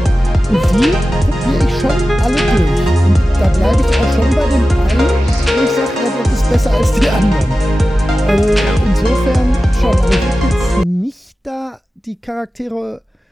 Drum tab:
CC |--------------------------------|--------------------------------|--------------------------------|--------------------------------|
HH |x---x---x---xxxxx---x---x---o---|x---x---x---xxxxx---x---x---o---|x---x---x---xxxxx---x---x---o---|x---x---x---xxxxx---x---x---o---|
CP |----------------x---------------|----------------x---------------|----------------x---------------|----x-----------x---------------|
BD |o-----o-----o-----------o-------|o-----------o-------o-----------|o-----o-----o-----------o-------|o-----------o-------------------|

CC |x-------------------------------|--------------------------------|--------------------------------|
HH |x---x---x---xxxxx---x---x---o---|x---x---x---xxxxx---x---x---o---|x---x---x---xxxxx---x---x---o---|
CP |----------------x---------------|----------------x---------------|----------------x---------------|
BD |o-----o-----o-----------o-------|o-----------o-------o-----------|o-----o-----o-----------o-------|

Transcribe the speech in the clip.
Und die probiere ich schon alle durch. Und da bleibe mhm. ich auch schon bei dem einen, wo ich sage, ja, das ist besser als die anderen. Also ja. insofern schon. Aber ich würde jetzt nicht da die Charaktere